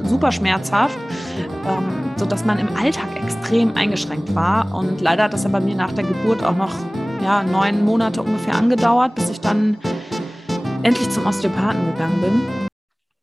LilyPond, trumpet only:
\new Staff \with { instrumentName = "Trumpet" } { \time 4/4 \key f \major \tempo 4 = 113 a'16 r4 d''16 c''16 bes'16 a'16 c'16 ees'16 g'16 a'16 g'16 ees'16 des'16 | d'16 e'16 f'16 ges'16 g'2. | r2. r16 d''16 c''16 b'16 | a'16 f'16 e'16 g'16 a'16 bes'16 g'16 e'16 f'16 a'16 r4 a'8 |
a'16 r16 a'16 r8 a'16 r16 a'16 r8 a'16 r16 a'16 r8 a'16 | \key c \major g'8 b'4 a'8 a'8 b'4 c''8 | }